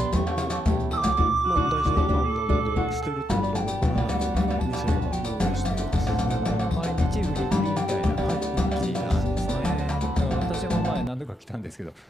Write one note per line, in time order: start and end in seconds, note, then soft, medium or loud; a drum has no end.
0.00 0.12 B2 medium
0.00 0.12 B3 medium
0.00 0.12 D4 medium
0.00 0.12 G4 medium
0.00 0.13 G4 medium
0.00 0.11 B4 medium
0.00 0.11 D5 medium
0.00 0.17 C6 medium
0.13 0.58 E2 medium
0.13 0.64 E3 medium
0.13 0.22 A3 medium
0.13 0.23 C#4 medium
0.13 0.25 E4 medium
0.13 0.23 G4 medium
0.13 0.25 A4 medium
0.13 0.26 C#5 medium
0.13 0.25 G5 medium
0.13 0.66 C#6 medium
0.13 pandeiro medium
0.13 maracas medium
0.13 surdo medium
0.26 0.63 A3 medium
0.26 0.63 C#4 medium
0.26 0.63 G4 medium
0.26 0.38 A4 medium
0.26 0.38 C#5 medium
0.26 0.39 G5 medium
0.26 pandeiro soft
0.26 tamborim medium
0.26 maracas soft
0.38 muted cavaquinho stroke soft
0.38 pandeiro medium
0.38 tamborim medium
0.38 maracas medium
0.50 0.65 A4 medium
0.50 0.64 C#5 medium
0.50 0.64 G5 medium
0.50 pandeiro medium
0.50 tamborim medium
0.50 maracas medium
0.66 0.99 E2 loud
0.66 1.17 E3 medium
0.66 0.91 A3 medium
0.66 0.92 C#4 medium
0.66 0.89 E4 medium
0.66 0.92 G4 medium
0.66 0.91 A4 medium
0.66 0.91 C#5 medium
0.66 0.92 G5 medium
0.66 pandeiro medium
0.66 tamborim medium
0.66 maracas medium
0.66 surdo loud
0.80 pandeiro soft
0.80 maracas soft
0.90 1.04 E4 soft
0.90 1.02 A4 medium
0.90 1.01 C#5 medium
0.90 1.01 G5 medium
0.90 0.98 E6 loud
0.90 pandeiro medium
0.97 2.73 D6 loud
1.02 1.16 C#2 medium
1.02 1.18 A3 medium
1.02 1.18 E4 medium
1.02 1.18 F#4 medium
1.02 1.17 A4 medium
1.02 1.16 C#5 medium
1.02 1.16 G5 medium
1.02 pandeiro medium
1.02 tamborim medium
1.02 maracas medium
1.17 1.28 D2 loud
1.17 1.28 D4 loud
1.17 1.28 E4 medium
1.17 1.26 F#4 loud
1.17 1.28 F#4 loud
1.17 1.27 A4 loud
1.17 1.27 D5 loud
1.17 surdo loud
1.44 1.56 F#4 medium
1.55 1.67 D2 medium
1.55 1.66 D4 medium
1.55 1.66 E4 medium
1.55 1.98 F#4 medium
1.55 1.65 F#4 medium
1.55 1.66 F#4 medium
1.55 1.65 A4 medium
1.55 1.65 D5 medium
1.55 surdo loud
1.84 1.95 D2 medium
1.84 1.93 D4 loud
1.84 1.94 E4 loud
1.84 1.93 F#4 loud
1.84 1.93 F#4 medium
1.84 1.93 A4 medium
1.84 1.93 D5 loud
1.84 surdo loud
1.96 2.07 D2 medium
1.96 2.06 D4 loud
1.96 2.06 E4 loud
1.96 2.06 F#4 loud
1.96 2.06 F#4 medium
1.96 2.26 G4 medium
1.96 2.06 A4 medium
1.96 2.06 D5 medium
1.96 surdo loud
2.09 2.19 D2 loud
2.09 2.18 D4 loud
2.09 2.19 E4 loud
2.09 2.19 F#4 loud
2.09 2.18 F#4 medium
2.09 2.18 A4 medium
2.09 2.18 D5 medium
2.09 surdo medium
2.24 3.02 A4 loud
2.49 2.59 D2 medium
2.49 2.58 D4 loud
2.49 2.58 E4 loud
2.49 2.58 F#4 medium
2.49 2.58 A4 medium
2.49 2.58 D5 medium
2.49 surdo medium
2.76 2.86 D2 medium
2.76 2.85 D4 medium
2.76 2.85 E4 medium
2.76 2.85 F#4 medium
2.76 2.85 A4 medium
2.76 2.85 D5 medium
2.76 3.03 F#5 medium
2.76 surdo loud
3.01 3.27 A4 medium
3.01 3.31 A5 loud
3.29 3.74 G1 loud
3.29 3.80 G3 medium
3.29 3.78 B3 medium
3.29 3.78 D4 medium
3.29 3.41 F#4 soft
3.29 3.79 F#4 medium
3.29 3.41 G4 medium
3.29 3.42 B4 medium
3.29 3.42 D5 medium
3.29 3.53 B5 loud
3.29 pandeiro medium
3.29 tamborim medium
3.29 maracas medium
3.29 surdo medium
3.43 3.54 G4 medium
3.43 3.55 B4 medium
3.43 3.55 D5 medium
3.43 pandeiro soft
3.43 maracas soft
3.54 4.04 G5 loud
3.54 3.58 A5 medium
3.54 muted cavaquinho stroke soft
3.54 pandeiro medium
3.54 tamborim medium
3.54 maracas medium
3.67 3.81 G4 soft
3.67 3.80 B4 medium
3.67 3.80 D5 medium
3.67 pandeiro medium
3.67 maracas medium
3.81 3.97 G1 medium
3.81 4.33 D3 medium
3.81 4.05 B3 medium
3.81 4.05 D4 medium
3.81 3.94 F#4 soft
3.81 4.05 F#4 medium
3.81 3.94 G4 medium
3.81 3.95 B4 soft
3.81 3.94 D5 soft
3.81 pandeiro medium
3.81 tamborim medium
3.81 maracas medium
3.81 surdo loud
3.95 4.29 D2 medium
3.95 4.20 G4 medium
3.95 4.19 B4 medium
3.95 4.18 D5 medium
3.95 pandeiro soft
3.95 tamborim medium
3.95 maracas soft
4.07 4.44 B3 medium
4.07 4.44 D4 medium
4.07 4.44 F#4 medium
4.07 4.60 F#5 loud
4.07 pandeiro medium
4.07 tamborim medium
4.07 maracas medium
4.19 4.34 G4 medium
4.19 4.33 B4 medium
4.19 4.33 D5 medium
4.19 pandeiro medium
4.19 maracas medium
4.34 4.57 D2 medium
4.34 4.85 G3 medium
4.34 4.47 F#4 soft
4.34 4.47 G4 soft
4.34 4.47 B4 soft
4.34 4.47 D5 soft
4.34 pandeiro medium
4.34 tamborim medium
4.34 maracas medium
4.34 surdo medium
4.48 4.85 B3 medium
4.48 4.85 D4 medium
4.48 4.85 F#4 medium
4.48 4.58 G4 soft
4.48 4.59 B4 medium
4.48 4.59 D5 medium
4.48 pandeiro soft
4.48 tamborim medium
4.48 maracas soft
4.59 5.13 A5 loud
4.59 muted cavaquinho stroke soft
4.59 pandeiro medium
4.59 surdo medium
4.72 4.86 G4 medium
4.72 4.86 B4 medium
4.72 4.86 D5 medium
4.72 pandeiro medium
4.72 tamborim medium
4.72 maracas medium
4.87 5.32 G1 medium
4.87 5.38 D3 soft
4.87 5.37 B3 soft
4.87 5.37 D4 soft
4.87 5.11 F#4 medium
4.87 5.37 F#4 soft
4.87 5.12 G4 medium
4.87 5.12 B4 medium
4.87 5.13 D5 medium
4.87 pandeiro medium
4.87 tamborim medium
4.87 maracas medium
4.87 surdo loud
5.02 pandeiro soft
5.02 maracas soft
5.11 5.25 F#4 medium
5.11 5.26 G4 medium
5.11 5.24 B4 medium
5.11 5.24 D5 medium
5.11 5.39 G5 medium
5.11 pandeiro medium
5.11 maracas medium
5.25 5.39 G4 medium
5.25 5.39 B4 medium
5.25 5.38 D5 medium
5.25 pandeiro medium
5.25 maracas medium
5.40 5.85 F#1 medium
5.40 5.92 F#3 medium
5.40 5.66 C4 medium
5.40 5.53 D4 medium
5.40 5.66 D4 medium
5.40 5.53 A4 medium
5.40 5.66 A4 medium
5.40 5.53 C5 medium
5.40 5.64 F#5 medium
5.40 5.52 F#5 medium
5.40 pandeiro medium
5.40 tamborim medium
5.40 maracas medium
5.40 surdo medium
5.53 5.64 A4 medium
5.53 5.65 C5 medium
5.53 5.65 F#5 medium
5.53 pandeiro soft
5.53 maracas soft
5.64 5.94 E5 medium
5.64 5.69 F#5 medium
5.64 muted cavaquinho stroke soft
5.64 pandeiro medium
5.64 tamborim medium
5.64 maracas medium
5.77 6.02 C4 medium
5.77 6.02 D4 medium
5.77 5.91 A4 soft
5.77 6.02 A4 medium
5.77 5.91 C5 medium
5.77 5.91 F#5 medium
5.77 pandeiro medium
5.77 maracas medium
5.92 6.08 F#1 medium
5.92 6.44 F#3 medium
5.92 6.05 D4 medium
5.92 6.05 A4 medium
5.92 6.06 C5 medium
5.92 6.75 F#5 medium
5.92 6.05 F#5 medium
5.92 pandeiro medium
5.92 tamborim medium
5.92 maracas medium
5.92 surdo loud
6.06 6.41 A1 medium
6.06 6.43 C4 medium
6.06 6.43 D4 medium
6.06 6.31 A4 medium
6.06 6.44 A4 medium
6.06 6.30 C5 medium
6.06 6.29 F#5 medium
6.06 pandeiro soft
6.06 tamborim medium
6.06 maracas soft
6.19 pandeiro medium
6.19 tamborim medium
6.19 maracas medium
6.30 6.45 A4 medium
6.30 6.44 C5 medium
6.30 6.44 F#5 medium
6.30 pandeiro medium
6.30 maracas medium
6.46 6.69 A1 loud
6.46 6.97 F#3 medium
6.46 6.72 C4 medium
6.46 6.58 D4 soft
6.46 6.72 D4 medium
6.46 6.58 A4 soft
6.46 6.72 A4 medium
6.46 6.59 C5 soft
6.46 6.59 F#5 medium
6.46 pandeiro medium
6.46 tamborim medium
6.46 maracas medium
6.46 surdo medium
6.59 6.71 A4 medium
6.59 6.71 C5 medium
6.59 6.72 F#5 medium
6.59 pandeiro soft
6.59 tamborim medium
6.59 maracas soft
6.71 muted cavaquinho stroke soft
6.71 pandeiro medium
6.71 surdo medium
6.83 7.08 C4 medium
6.83 7.08 D4 medium
6.83 6.98 A4 medium
6.83 7.08 A4 medium
6.83 6.98 C5 medium
6.83 6.97 F#5 medium
6.83 pandeiro medium
6.83 tamborim medium
6.83 maracas medium
6.98 7.44 F#1 medium
6.98 7.50 F#3 medium
6.98 7.24 D4 medium
6.98 7.24 A4 medium
6.98 7.24 C5 medium
6.98 7.04 F#5 medium
6.98 pandeiro medium
6.98 tamborim medium
6.98 maracas medium
6.98 surdo loud
7.02 7.25 F#5 medium
7.12 7.35 C4 medium
7.12 7.35 D4 medium
7.12 7.35 A4 medium
7.12 pandeiro soft
7.12 maracas soft
7.23 7.38 D4 medium
7.23 7.37 A4 soft
7.23 7.36 C5 medium
7.23 7.36 F#5 medium
7.23 7.52 A5 medium
7.23 pandeiro medium
7.23 maracas medium
7.36 7.86 B3 medium
7.36 7.87 D4 medium
7.36 7.87 G4 medium
7.36 7.51 A4 medium
7.36 7.50 C5 medium
7.36 7.50 F#5 medium
7.36 pandeiro medium
7.36 maracas medium
7.50 7.97 G1 medium
7.50 8.02 G3 medium
7.50 7.64 D4 medium
7.50 7.65 G4 medium
7.50 7.65 B4 medium
7.50 7.64 D5 medium
7.50 7.78 B5 loud
7.50 pandeiro medium
7.50 tamborim medium
7.50 maracas medium
7.50 surdo medium
7.65 7.76 G4 medium
7.65 7.76 B4 medium
7.65 7.77 D5 medium
7.65 pandeiro soft
7.65 maracas soft
7.76 8.23 G5 medium
7.76 muted cavaquinho stroke soft
7.76 pandeiro medium
7.76 tamborim medium
7.76 maracas medium
7.88 8.13 B3 medium
7.88 8.13 D4 medium
7.88 8.13 G4 medium
7.88 8.03 G4 medium
7.88 8.03 B4 medium
7.88 8.02 D5 medium
7.88 pandeiro medium
7.88 maracas medium
8.04 8.20 G1 medium
8.04 8.55 D3 medium
8.04 8.17 D4 soft
8.04 8.17 G4 soft
8.04 8.17 B4 medium
8.04 8.17 D5 medium
8.04 pandeiro medium
8.04 tamborim medium
8.04 maracas medium
8.04 surdo loud
8.18 8.52 D2 medium
8.18 8.54 B3 medium
8.18 8.54 D4 medium
8.18 8.42 G4 medium
8.18 8.54 G4 medium
8.18 8.41 B4 medium
8.18 8.40 D5 medium
8.18 pandeiro soft
8.18 tamborim medium
8.18 maracas soft
8.24 8.32 G5 medium
8.29 8.84 F#5 medium
8.29 pandeiro medium
8.29 tamborim medium
8.29 maracas medium
8.42 8.56 G4 medium
8.42 8.56 B4 medium
8.42 8.56 D5 medium
8.42 pandeiro medium
8.42 maracas medium
8.56 8.80 D2 medium
8.56 9.08 G3 medium
8.56 8.93 B3 medium
8.56 8.70 D4 soft
8.56 8.93 D4 medium
8.56 8.70 G4 medium
8.56 8.93 G4 medium
8.56 8.70 B4 medium
8.56 pandeiro medium
8.56 tamborim medium
8.56 maracas medium
8.56 surdo medium
8.72 8.83 G4 medium
8.72 8.83 B4 medium
8.72 8.83 D5 medium
8.72 pandeiro soft
8.72 tamborim medium
8.72 maracas soft
8.83 muted cavaquinho stroke soft
8.83 pandeiro medium
8.83 maracas medium
8.95 9.19 B3 medium
8.95 9.19 D4 medium
8.95 9.19 G4 medium
8.95 9.10 G4 medium
8.95 9.09 B4 medium
8.95 9.09 D5 medium
8.95 pandeiro medium
8.95 tamborim medium
8.95 maracas medium
9.10 9.56 G1 medium
9.10 9.61 D3 medium
9.10 9.35 D4 medium
9.10 9.35 G4 medium
9.10 9.36 B4 medium
9.10 9.37 D5 medium
9.10 pandeiro medium
9.10 tamborim medium
9.10 maracas medium
9.10 surdo loud
9.23 9.46 B3 medium
9.23 9.46 D4 medium
9.23 9.47 G4 medium
9.23 pandeiro soft
9.23 maracas soft
9.36 9.49 D4 medium
9.36 9.48 G4 soft
9.36 9.48 B4 medium
9.36 9.46 D5 medium
9.36 9.66 G5 medium
9.36 pandeiro medium
9.36 maracas medium
9.47 9.98 A3 medium
9.47 9.98 C4 medium
9.47 9.99 F#4 medium
9.47 9.62 G4 medium
9.47 9.62 B4 medium
9.47 9.61 D5 medium
9.47 pandeiro medium
9.47 maracas medium
9.63 10.09 D2 loud
9.63 10.14 D3 medium
9.63 9.76 D4 soft
9.63 9.76 A4 medium
9.63 9.77 C5 medium
9.63 9.77 F#5 medium
9.63 9.92 A5 medium
9.63 pandeiro medium
9.63 tamborim medium
9.63 maracas medium
9.63 surdo medium
9.78 9.89 A4 medium
9.78 9.90 C5 medium
9.78 9.90 F#5 medium
9.78 pandeiro soft
9.78 maracas soft
9.89 10.19 B5 medium
9.89 muted cavaquinho stroke soft
9.89 pandeiro medium
9.89 tamborim medium
9.89 maracas medium
10.01 10.25 A3 medium
10.01 10.25 C4 medium
10.01 10.25 F#4 medium
10.01 10.16 A4 medium
10.01 10.15 C5 medium
10.01 10.15 F#5 medium
10.01 pandeiro medium
10.01 maracas medium
10.16 10.33 D2 medium
10.16 10.67 A2 medium
10.16 10.29 D4 soft
10.16 10.30 A4 soft
10.16 10.30 C5 medium
10.16 10.29 F#5 soft
10.16 11.07 A5 medium
10.16 pandeiro medium
10.16 tamborim medium
10.16 maracas medium
10.16 surdo loud
10.30 10.65 A1 medium
10.30 10.67 A3 medium
10.30 10.67 C4 medium
10.30 10.67 F#4 medium
10.30 10.54 A4 medium
10.30 10.54 C5 medium
10.30 10.53 F#5 medium
10.30 pandeiro soft
10.30 tamborim medium
10.30 maracas soft
10.41 pandeiro medium
10.41 tamborim medium
10.54 10.68 A4 medium
10.54 10.68 C5 medium
10.54 10.68 F#5 medium
10.54 pandeiro medium
10.54 maracas medium
10.70 10.93 A1 medium
10.70 11.07 D3 medium
10.70 11.06 A3 medium
10.70 11.06 C4 medium
10.70 10.82 D4 soft
10.70 11.06 F#4 medium
10.70 10.82 A4 soft
10.70 10.83 C5 medium
10.70 10.83 F#5 soft
10.70 pandeiro medium
10.70 tamborim medium
10.70 maracas medium
10.70 surdo medium
10.84 10.95 A4 medium
10.84 10.95 C5 medium
10.84 10.96 F#5 medium
10.84 pandeiro soft
10.84 tamborim medium
10.84 maracas soft
10.95 11.07 C2 medium
10.95 muted cavaquinho stroke soft
10.95 pandeiro medium